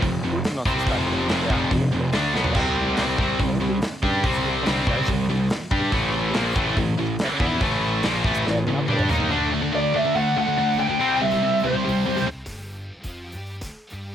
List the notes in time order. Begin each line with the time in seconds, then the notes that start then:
0.02 F1 F2 C3, kick, open hi-hat
0.24 F1 F2 C3
0.44 snare, open hi-hat
0.66 C2 C3 G3 C4, kick
0.87 F1 F2 C3 F3, kick, open hi-hat
1.29 F1 F2 C3 F3, snare, open hi-hat
1.50 F1 F2 C3 F3, kick
1.71 F1 F2 C3, kick, open hi-hat
1.92 F1 F2 C3
2.13 D2 D3 A3 D4, snare, open hi-hat
2.35 B1 B2 F#3 B3, snare
2.44 floor tom
2.55 C2 C3 G3 C4, kick, crash
2.97 C2 C3 G3 C4, snare, open hi-hat
3.18 C2 C3 G3 C4, kick
3.39 C2 C3 G3, kick, open hi-hat
3.60 C2 C3 G3
3.82 snare, open hi-hat
4.02 G2 G3 D4 G4, kick
4.23 C2 C3 G3 C4, kick, open hi-hat
4.66 C2 C3 G3 C4, snare, open hi-hat
4.87 C2 C3 G3 C4, kick
5.08 C2 C3 G3, kick, open hi-hat
5.30 C2 C3 G3
5.50 snare, open hi-hat
5.71 G2 G3 D4 G4, kick
5.92 A1 A2 E3 A3, kick, open hi-hat
6.34 A#1 A#2 F3 A#3, snare, open hi-hat
6.55 A1 A2 E3 A3, kick
6.77 A1 A2 E3, kick, open hi-hat
6.99 A1 A2 E3
7.19 snare, open hi-hat
7.40 E2 E3 B3 E4, kick
7.61 A1 A2 E3 A3, kick, open hi-hat
8.03 A#1 A#2 F3 A#3, snare, open hi-hat
8.24 A1 A2 E3 A3, kick
8.46 A1 A2 E3, snare
8.67 A1 A2 E3, high tom
8.88 G2 G3 D4 G4, mid tom
8.99 mid tom
9.08 D#2 D#3 A#3 D#4, floor tom
9.20 floor tom
9.30 D3 A3 D4
9.52 D3 A3 D4
9.61 D3 A3
9.72 D3 A3 D4 D5
9.94 D3 A3 D4 E5
10.04 D3 A3
10.15 D3 A3 D4 F#5
10.37 D3 A3 D4 F#5
10.48 D3 A3
10.58 D3 A3 D4
10.79 D3 A3 D4 G5
10.88 D3 A3
10.99 C3 G3 C4
11.20 C3 G3 C4 E5
11.32 C3 G3
11.43 C3 G3 C4
11.64 C3 G3 C4 C5
11.75 C3 G3
11.85 C3 G3 C4
12.06 C3 G3 C4
12.16 C3 G3
12.27 C3 G3 C4